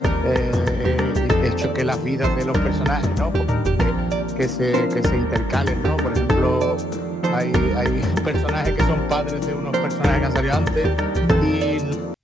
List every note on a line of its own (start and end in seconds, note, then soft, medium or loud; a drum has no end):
0.00 1.26 A#3 medium
0.04 0.39 D#2 loud
0.04 0.91 G3 medium
0.04 0.92 D4 medium
0.04 0.92 D#4 medium
0.04 0.92 A#4 loud
0.04 0.22 A#4 medium
0.04 kick loud
0.04 cross-stick medium
0.04 low conga medium
0.04 shaker medium
0.36 kick medium
0.36 cross-stick medium
0.36 shaker medium
0.53 0.76 F2 medium
0.53 low bongo medium
0.53 shaker medium
0.67 kick medium
0.67 cross-stick medium
0.67 high bongo medium
0.67 low conga medium
0.67 shaker medium
0.84 1.07 D#2 loud
0.84 0.93 G4 medium
0.84 high bongo medium
0.98 1.14 G3 medium
0.98 1.14 D4 medium
0.98 1.14 D#4 medium
0.98 1.14 A#4 medium
0.98 cross-stick medium
0.98 shaker soft
1.15 1.26 C2 medium
1.15 1.24 G4 medium
1.15 shaker medium
1.29 2.19 F2 loud
1.29 2.16 F3 medium
1.29 2.17 C4 medium
1.29 2.17 D#4 medium
1.29 2.17 A4 loud
1.29 1.39 A4 loud
1.29 kick loud
1.29 cross-stick medium
1.29 low conga medium
1.29 shaker medium
1.61 1.71 D5 medium
1.61 shaker medium
1.79 shaker medium
1.92 high bongo medium
1.92 shaker medium
2.23 2.52 F3 medium
2.23 2.52 C4 medium
2.23 2.52 D#4 medium
2.23 2.53 A4 medium
2.23 2.33 C5 medium
2.23 kick medium
2.23 low bongo medium
2.23 shaker medium
2.40 high bongo medium
2.40 shaker medium
2.54 2.89 D#2 loud
2.54 3.41 G3 medium
2.54 6.26 A#3 medium
2.54 3.42 D4 medium
2.54 3.42 D#4 medium
2.54 3.42 A#4 loud
2.54 2.72 A#4 medium
2.54 kick loud
2.54 cross-stick medium
2.54 low conga medium
2.54 shaker medium
2.86 kick medium
2.86 cross-stick loud
2.86 shaker medium
3.03 3.26 F2 medium
3.03 low bongo medium
3.03 shaker medium
3.17 kick medium
3.17 high tom medium
3.17 high bongo medium
3.17 low conga medium
3.17 shaker medium
3.34 3.57 D#2 medium
3.34 3.42 G4 medium
3.34 high bongo medium
3.48 3.64 G3 medium
3.48 3.64 D4 medium
3.48 3.64 D#4 medium
3.48 3.65 A#4 medium
3.48 mid tom medium
3.48 shaker soft
3.65 3.76 F1 medium
3.65 3.74 G4 medium
3.65 floor tom medium
3.65 shaker medium
3.79 4.69 A#1 loud
3.79 4.66 F3 medium
3.79 4.67 C4 medium
3.79 4.67 D4 medium
3.79 4.67 A#4 medium
3.79 3.89 A#4 loud
3.79 kick loud
3.79 cross-stick medium
3.79 low conga medium
3.79 shaker medium
4.11 4.21 D5 medium
4.11 shaker medium
4.29 shaker medium
4.42 high bongo medium
4.42 shaker medium
4.73 5.02 F3 medium
4.73 5.02 C4 medium
4.73 5.02 D4 medium
4.73 5.03 A#4 medium
4.73 4.83 C5 medium
4.73 low bongo medium
4.73 shaker medium
4.90 high bongo medium
4.90 shaker medium
5.04 5.39 D#2 loud
5.04 8.76 D#3 medium
5.04 5.91 G3 medium
5.04 5.92 D4 medium
5.04 5.92 D#4 medium
5.04 5.92 A#4 medium
5.04 5.22 A#4 medium
5.04 kick loud
5.04 cross-stick medium
5.04 low conga medium
5.04 shaker medium
5.36 kick medium
5.36 cross-stick loud
5.36 shaker medium
5.53 5.76 F2 loud
5.53 low bongo medium
5.53 shaker medium
5.66 kick medium
5.66 cross-stick loud
5.66 high bongo medium
5.66 low conga medium
5.66 shaker medium
5.84 6.07 D#2 loud
5.84 5.92 G4 medium
5.84 high bongo medium
5.98 6.14 G3 medium
5.98 6.14 D4 medium
5.98 6.14 D#4 medium
5.98 6.14 A#4 medium
5.98 cross-stick medium
5.98 shaker soft
6.15 6.26 C2 medium
6.15 6.24 G4 medium
6.15 shaker medium
6.29 7.19 F2 loud
6.29 7.16 F3 medium
6.29 7.17 C4 medium
6.29 7.17 D#4 medium
6.29 7.17 A4 loud
6.29 6.39 A4 loud
6.29 kick loud
6.29 cross-stick medium
6.29 low conga medium
6.29 shaker medium
6.61 6.71 D5 medium
6.61 shaker medium
6.79 shaker medium
6.92 high bongo medium
6.92 shaker medium
7.23 7.52 F3 medium
7.23 7.52 C4 medium
7.23 7.52 D#4 medium
7.23 7.52 A4 medium
7.23 7.33 C5 medium
7.23 low bongo medium
7.23 shaker medium
7.40 high bongo soft
7.40 shaker medium
7.54 7.89 D#2 loud
7.54 8.41 G3 medium
7.54 11.26 A#3 medium
7.54 8.41 D4 medium
7.54 8.42 D#4 medium
7.54 8.42 A#4 loud
7.54 7.72 A#4 medium
7.54 11.26 D5 medium
7.54 kick loud
7.54 cross-stick medium
7.54 low conga medium
7.54 shaker medium
7.86 kick medium
7.86 cross-stick medium
7.86 shaker medium
8.03 8.26 F2 medium
8.03 low bongo loud
8.03 shaker medium
8.16 cross-stick medium
8.16 high bongo medium
8.16 low conga medium
8.16 shaker medium
8.34 8.57 D#2 medium
8.34 8.42 G4 medium
8.34 high bongo medium
8.48 8.64 G3 medium
8.48 8.64 D4 medium
8.48 8.64 D#4 medium
8.48 8.64 A#4 medium
8.48 cross-stick medium
8.48 shaker soft
8.65 8.76 F1 medium
8.65 8.74 G4 medium
8.65 shaker medium
8.79 9.69 A#1 loud
8.79 9.66 F3 medium
8.79 9.66 C4 medium
8.79 9.67 D4 medium
8.79 9.67 A#4 loud
8.79 8.89 A#4 loud
8.79 kick loud
8.79 cross-stick medium
8.79 low conga medium
8.79 shaker medium
9.11 9.21 D5 medium
9.11 shaker medium
9.28 shaker medium
9.42 high bongo medium
9.42 shaker medium
9.73 10.02 F3 medium
9.73 10.02 C4 medium
9.73 10.02 D4 medium
9.73 10.02 A#4 medium
9.73 9.83 C5 medium
9.73 low bongo medium
9.73 shaker medium
9.90 high bongo medium
9.90 shaker medium
10.04 10.39 D#2 loud
10.04 12.14 D#3 medium
10.04 10.91 G3 medium
10.04 10.91 D4 medium
10.04 10.92 D#4 medium
10.04 10.92 A#4 loud
10.04 10.22 A#4 medium
10.04 kick loud
10.04 cross-stick medium
10.04 low conga medium
10.04 shaker medium
10.36 kick medium
10.36 cross-stick medium
10.36 shaker medium
10.53 10.76 F2 loud
10.53 low bongo medium
10.53 shaker medium
10.66 kick medium
10.66 cross-stick medium
10.66 high bongo medium
10.66 low conga medium
10.66 shaker medium
10.84 11.07 D#2 loud
10.84 10.92 G4 medium
10.84 high bongo medium
10.98 11.14 G3 medium
10.98 11.14 D4 medium
10.98 11.14 D#4 medium
10.98 11.14 A#4 medium
10.98 cross-stick medium
10.98 shaker soft
11.15 11.26 C2 medium
11.15 11.24 G4 medium
11.15 shaker medium
11.29 12.14 F2 loud
11.29 12.14 F3 medium
11.29 12.14 C4 medium
11.29 12.14 D#4 medium
11.29 12.14 A4 loud
11.29 11.39 A4 loud
11.29 kick loud
11.29 cross-stick medium
11.29 low conga medium
11.29 shaker medium
11.61 11.71 D5 medium
11.61 shaker medium
11.78 shaker medium
11.92 high bongo medium
11.92 shaker medium